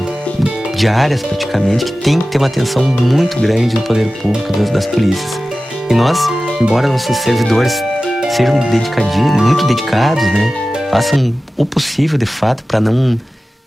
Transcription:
Already playing: bass clarinet D3
0.07 cuban tres D5, high bongo
0.26 high bongo, short guiro
0.45 bass clarinet A2, cuban tres A4, high bongo, short guiro
0.65 cuban tres D5, high bongo, long guiro, claves
0.84 cuban tres A4, high bongo
1.03 bass clarinet G2, high bongo, low bongo, short guiro, claves
1.23 cuban tres D4, short guiro
1.42 cuban tres D4, high bongo, long guiro
1.63 high bongo
1.81 cuban tres F4, high bongo, short guiro, claves
2.01 bass clarinet D3, cuban tres G4, high bongo, short guiro
2.20 high bongo, long guiro
2.39 bass clarinet C3, cuban tres D5, high bongo, claves
2.59 bass clarinet D3, cuban tres G4, high bongo, low bongo, short guiro
2.78 cuban tres D5, short guiro
2.97 cuban tres F4, high bongo, long guiro, claves
3.17 cuban tres D5, high bongo
3.36 high bongo, short guiro
3.56 bass clarinet A2, cuban tres A4, high bongo, short guiro
3.76 cuban tres D5, high bongo, long guiro, claves
3.95 cuban tres A4, high bongo
4.15 bass clarinet G2, high bongo, low bongo, short guiro, claves
4.34 cuban tres D4, short guiro
4.53 cuban tres D4, high bongo, long guiro
4.73 high bongo
4.92 cuban tres F4, high bongo, short guiro, claves
5.12 bass clarinet D3, cuban tres G4, high bongo, short guiro
5.31 high bongo, long guiro
5.51 bass clarinet C3, cuban tres D5, high bongo, claves
5.70 bass clarinet D3, cuban tres G4, high bongo, low bongo, short guiro
5.90 cuban tres D5, flute A#5, short guiro
6.09 flute D6, cowbell, long guiro, claves
6.28 cuban tres F4, flute C6
6.48 cuban tres D5, cowbell, short guiro
6.67 bass clarinet F3, cuban tres A4, cowbell, short guiro
6.87 flute A5, cowbell, long guiro, claves
7.06 cuban tres D5, flute A5
7.25 bass clarinet G2, cuban tres A4, cowbell, short guiro, claves
7.45 flute G5, cowbell, short guiro
7.64 cuban tres D4, cowbell, long guiro
8.03 cuban tres F4, flute G5, cowbell, short guiro, claves
8.22 bass clarinet A#2, cuban tres D4, flute F5, cowbell, short guiro
8.42 cowbell, long guiro
8.61 cuban tres F4, claves
8.80 bass clarinet D3, cowbell, short guiro
8.99 cuban tres D5, flute A5, cowbell, short guiro
9.19 cowbell, long guiro, claves
9.38 cuban tres F4, flute D6
9.57 cuban tres D5, cowbell, short guiro
9.76 bass clarinet A2, cuban tres A4, cowbell, short guiro
9.96 flute C6, cowbell, long guiro, claves
10.16 cuban tres D5, flute A#5
10.34 bass clarinet G2, cuban tres A4, cowbell, short guiro, claves
10.54 flute A5, cowbell, short guiro
10.74 cuban tres D4, flute G5, cowbell, long guiro
10.95 flute A#5
11.12 cuban tres F4, cowbell, short guiro

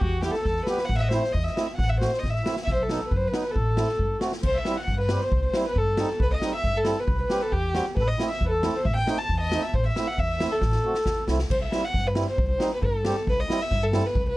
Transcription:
0.00 upright bass E2, violin F#4, accordion F#4, kick
0.22 accordion G3 B3 E4 G4, violin G4, snare
0.32 violin A4, snare
0.36 accordion A4
0.44 upright bass E2, violin A4, accordion A4, kick, snare
0.56 snare
0.65 accordion G3 B3 G4, violin B4, snare
0.70 accordion B4
0.78 snare
0.85 upright bass A1, violin F#5
0.90 accordion F#5, kick
0.97 violin E5
1.02 violin D#5 E5
1.09 accordion A3 C4 E4 E5, violin C5, snare
1.15 accordion C5
1.24 snare
1.32 upright bass E2, violin D#5, kick
1.37 accordion D#5
1.44 violin E5, snare
1.56 accordion A3 C4 E4, snare
1.77 upright bass A1, violin F#5, accordion F#5, kick
1.89 violin E5
2.00 accordion A3 C4 F#4 C5, violin C5, snare
2.13 snare
2.19 violin D#5, accordion D#5
2.23 upright bass A1, kick, snare
2.30 violin E5, accordion E5
2.35 snare
2.44 accordion A3 C4 E4, snare
2.56 snare
2.64 violin E5, accordion E5, kick
2.68 upright bass B1, snare
2.74 violin C5
2.83 violin A4
2.88 accordion F#3 B3 D#4 A4, snare
3.07 violin B4, accordion B4
3.11 upright bass F#2, kick
3.17 violin C5
3.28 violin B4
3.32 accordion F#3 B3 D#4 B4, snare
3.51 violin A4
3.55 upright bass A1, accordion A4, kick
3.77 accordion A3 C4 E4, snare
3.88 snare
3.99 upright bass G2, kick
4.21 accordion A3 C4 F#4, snare
4.32 snare
4.43 upright bass C2, accordion C5, violin C5, kick, crash
4.53 accordion E5
4.58 violin E5
4.65 accordion G3 C4 E4, snare
4.76 accordion F#5
4.80 violin F#5
4.87 upright bass G2, kick
4.97 accordion B4
5.01 violin B4
5.09 accordion G3 C4 G4, snare
5.18 accordion C5
5.24 violin C5
5.32 upright bass C2, kick
5.42 accordion C5
5.47 violin C5
5.54 accordion G3 C4 E4, snare
5.65 accordion B4, violin B4
5.76 upright bass G2, accordion A4, violin A4, kick
5.97 accordion G3 C4 D#4, snare
6.19 upright bass C2, accordion B4, violin B4, kick
6.32 accordion D#5, violin D#5
6.42 accordion G3 C4 D#4, snare
6.54 accordion E5, violin E5
6.64 upright bass G2, kick
6.77 accordion A4, violin A4
6.84 accordion G3 C4 E4, snare
7.00 accordion B4, violin B4
7.07 upright bass C2, kick
7.22 violin B4
7.30 accordion G3 C4 G4, snare
7.43 violin A4
7.52 upright bass E2, violin G4, accordion G4, kick
7.74 accordion G3 C4 F#4, snare
7.96 upright bass A1, accordion A4 B4, violin B4, kick
8.03 accordion B4
8.07 accordion D#5, violin D#5
8.18 accordion A3 C4 E4, snare
8.29 accordion E5, violin E5
8.41 upright bass E2, accordion B4, kick
8.50 violin A4, accordion A4
8.63 accordion A3 C4 E4, snare
8.76 violin C5
8.85 upright bass A1, accordion E5, violin E5, kick
8.97 violin G5, accordion G5
9.07 accordion A3 C4 D#4, snare
9.17 accordion A5, violin A5
9.29 upright bass E2, kick
9.41 violin D#5
9.52 accordion A3 C4 D#4, snare
9.62 violin E5
9.73 upright bass A1, accordion C5, violin C5, kick
9.86 accordion E5, violin E5
9.96 accordion A3 C4 E4, snare
10.07 violin F#5
10.17 upright bass E2, accordion E5, violin E5, kick
10.40 accordion A3 C4 E4, snare
10.51 accordion A4, violin A4
10.61 upright bass A1, kick, snare
10.72 snare
10.85 accordion A3 C4 F#4
10.94 snare
11.06 upright bass D#2, kick, snare
11.27 upright bass C2, accordion A3 C4 E4, snare
11.39 snare
11.50 upright bass C2, violin C5, kick, crash
11.63 violin E5
11.72 accordion G3 C4 E4, snare
11.85 violin F#5
11.94 upright bass G2, kick
12.07 violin B4
12.15 accordion G3 C4 E4, snare
12.30 violin C5
12.38 upright bass C2, kick
12.49 violin C5
12.59 accordion G3 C4 D#4, snare
12.74 violin B4
12.82 upright bass G2, violin A4, kick
13.05 accordion G3 C4 G4, snare
13.27 upright bass C2, violin B4, kick
13.40 violin D#5
13.49 accordion G3 C4 E4, snare
13.62 violin E5
13.71 upright bass G2, kick, snare
13.84 violin A4
13.93 accordion G3 C4 E4, snare
14.06 violin B4
14.15 upright bass C2, kick
14.30 violin B4

